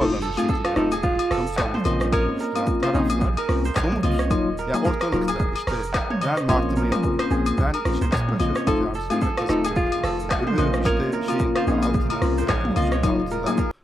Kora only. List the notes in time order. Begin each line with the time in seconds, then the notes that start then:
Already playing: C5
0.22 A4
0.38 G#4
0.49 A4
0.77 A4
0.93 G#4
1.31 A4
1.74 C5
1.86 D#5
2.13 C#5
2.40 A#4
2.84 C5
2.95 G#4
3.38 A#4
3.65 C5
3.77 C#5
4.04 D#5
4.20 C#5
4.59 A#4
4.75 G#4
4.86 A#4
5.13 A#4
5.29 G#4
5.68 A#4
6.11 C#5
6.22 D#5
6.50 C#5
6.77 A#4
7.20 C5
7.31 G#4
7.74 A#4
8.02 C5
8.13 C#5
8.41 D#5
8.56 C#5
8.95 A4
9.11 G#4
9.22 A4
9.50 A4
9.65 G#4
10.04 A4
10.47 C5
10.59 D#5
10.86 C#5
11.13 A#4
11.56 C5
11.68 G#4
12.11 A#4
12.38 C5
12.50 C#5
12.77 D#5
12.93 C#5
13.31 A#4
13.47 G#4
13.59 A#4